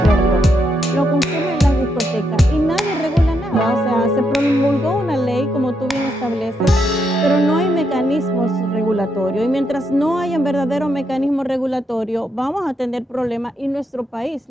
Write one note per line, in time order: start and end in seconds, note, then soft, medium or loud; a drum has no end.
0.00 3.11 E3 medium
0.00 3.12 B3 medium
0.00 0.26 C#5 medium
0.00 0.26 F#5 medium
0.00 downlifter medium
0.05 0.43 E1 loud
0.05 0.43 D3 medium
0.05 0.43 F#3 medium
0.05 0.43 G#3 medium
0.05 0.44 E4 medium
0.05 3.13 F#4 medium
0.05 3.14 G#4 medium
0.05 kick medium
0.10 3.15 D5 medium
0.44 kick loud
0.44 closed hi-hat medium
0.83 closed hi-hat medium
1.22 finger snap loud
1.22 closed hi-hat medium
1.60 kick medium
1.60 closed hi-hat medium
2.00 closed hi-hat medium
2.39 kick medium
2.39 closed hi-hat medium
2.78 finger snap loud
2.78 closed hi-hat medium
3.17 kick medium
3.52 6.62 A2 medium
3.52 6.63 A3 medium
3.56 6.64 G#4 medium
3.56 6.65 B4 medium
3.61 6.66 C#5 medium
4.35 finger snap loud
5.91 finger snap loud
6.60 9.59 F#3 medium
6.64 9.63 C#4 medium
6.64 kick medium
6.64 crash medium
6.68 9.67 G#4 medium
6.72 9.71 A4 medium
6.76 9.75 E5 medium